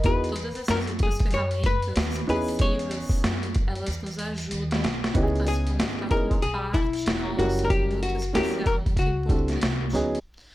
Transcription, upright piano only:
0.00 0.22 A#4 medium
0.00 0.22 D#5 medium
0.05 0.29 B3 medium
0.05 0.29 D#4 medium
0.05 0.29 E4 medium
0.05 0.29 F#4 medium
0.05 0.30 G#4 medium
2.27 3.31 B3 medium
2.27 3.31 C#4 medium
2.27 3.31 D#4 medium
2.27 3.31 E4 medium
2.27 3.32 G#4 medium
5.14 6.05 B3 medium
5.14 6.05 C#4 medium
5.14 6.06 D#4 medium
5.14 6.06 E4 medium
5.14 5.23 G4 medium
5.23 6.09 G#4 medium
6.09 6.34 B3 medium
6.09 6.34 C#4 medium
6.09 6.35 D#4 medium
6.09 6.35 E4 medium
6.09 6.35 G#4 medium
7.37 8.17 F#3 medium
7.37 8.17 G3 medium
7.37 8.17 C#4 medium
7.37 8.17 E4 medium
7.37 8.18 A#4 medium
8.33 8.58 G3 medium
8.33 8.58 C#4 medium
8.33 8.58 E4 medium
8.33 8.58 F#4 medium
8.33 8.59 A#4 medium
9.29 9.53 G3 medium
9.29 9.54 C4 medium
9.29 9.54 D4 medium
9.29 9.54 E4 medium
9.29 9.55 A4 medium
9.93 10.21 F#3 medium
9.93 10.21 B3 medium
9.93 10.21 C#4 medium
9.93 10.21 D#4 medium
9.93 10.21 G#4 medium

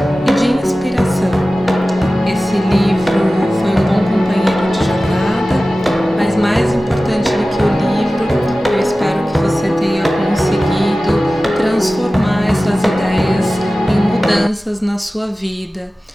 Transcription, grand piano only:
0.00 1.00 D3 medium
0.00 0.62 F#3 loud
0.27 0.97 C#4 medium
0.63 0.98 F#3 medium
0.98 1.32 F#2 medium
1.34 1.66 F#2 medium
1.68 2.71 F#2 medium
2.03 3.40 A2 medium
2.72 3.75 F#2 medium
3.08 4.47 E3 medium
3.42 4.79 A2 medium
3.76 4.11 F#2 medium
4.12 4.45 F#2 medium
4.46 5.50 F#2 medium
4.81 6.19 A2 medium
5.51 6.56 F#2 medium
5.86 6.56 E3 medium
6.21 6.56 A2 medium
6.57 6.89 B2 medium
6.90 7.23 B2 medium
7.25 8.30 B2 medium
7.61 8.99 D#3 medium
8.31 9.35 B2 medium
8.65 9.35 G#3 medium
9.00 9.35 D#3 medium
9.35 9.67 E3 loud
9.69 10.03 E3 medium
10.04 11.07 E3 medium
10.40 11.79 F#3 medium
11.09 12.14 E3 medium
11.45 12.14 G#3 medium
11.80 12.15 F#3 medium
12.14 12.48 F#2 medium
12.50 12.83 F#2 medium
12.84 13.87 F#2 medium
13.19 14.47 A2 medium
13.89 14.47 F#2 medium
14.24 14.47 E3 medium

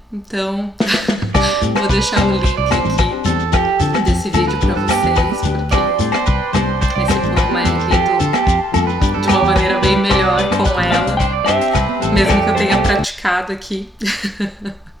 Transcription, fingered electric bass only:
1.35 1.46 C2 medium
1.62 1.73 A2 medium
1.90 2.01 C2 medium
2.17 2.50 C2 medium
2.58 2.80 C2 medium
2.85 3.08 A1 medium
3.26 3.54 E2 medium
3.54 3.65 F2 medium
3.81 3.92 D3 medium
4.08 4.19 F2 medium
4.35 4.57 D2 medium
4.63 4.74 G2 loud
4.76 4.99 G2 medium
5.04 5.26 E2 medium
5.45 5.72 D2 medium
5.72 5.84 C2 medium
5.99 6.11 A2 medium
6.28 6.39 C2 medium
6.55 6.89 C2 medium
6.96 7.18 C2 medium
7.23 7.46 A1 medium
7.65 7.93 E2 medium
7.93 8.03 F2 medium
8.20 8.31 D3 medium
8.47 8.58 F2 medium
8.75 8.97 F2 medium
9.02 9.12 G2 medium
9.17 9.38 G2 medium
9.42 9.65 E2 medium
9.84 9.95 C#2 medium
10.12 10.45 C2 medium
10.51 10.62 G2 medium
10.78 11.01 A1 medium
11.07 11.40 C2 medium
11.48 11.59 G2 medium
11.75 11.86 C2 medium
12.03 12.25 A1 medium
12.31 12.64 F2 medium
12.72 12.82 C2 medium
12.99 13.05 D2 medium

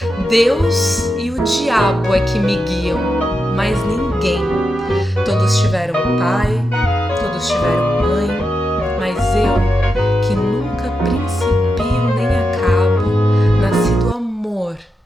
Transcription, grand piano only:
0.00 0.13 F#3 soft
0.00 0.13 A#3 soft
0.00 0.13 C#4 soft
0.00 0.13 F5 soft
1.38 1.75 G#3 medium
1.38 1.75 A#3 medium
1.38 1.75 D#4 soft
1.38 1.76 E4 medium
1.77 2.00 G#3 medium
1.77 2.00 A#3 soft
1.77 2.00 D#4 soft
1.77 2.00 F#4 medium
2.94 3.53 F#3 medium
2.94 3.53 A#3 soft
2.94 3.53 C#4 soft
2.94 3.53 D#4 medium
4.50 4.72 G3 soft
4.50 4.72 B3 soft
4.50 4.72 C#4 soft
4.50 4.72 F#4 medium
6.05 6.64 B3 soft
6.05 6.64 D#4 soft
6.05 6.64 F#4 soft
6.05 6.64 A#4 soft
7.62 8.21 G#3 soft
7.62 8.21 B3 soft
7.62 8.21 D4 soft
7.62 8.21 F4 medium
9.43 9.55 F#3 medium
9.43 9.55 A#3 medium
9.43 9.55 C#4 medium
9.43 9.56 F4 medium
11.00 11.11 F3 medium
11.00 11.11 G#3 soft
11.00 11.11 B3 soft
11.00 11.11 D#4 medium
13.71 14.12 F3 medium
13.71 14.12 G#3 medium
13.71 14.12 A#3 medium
13.71 14.12 D4 medium
13.71 14.12 F4 medium

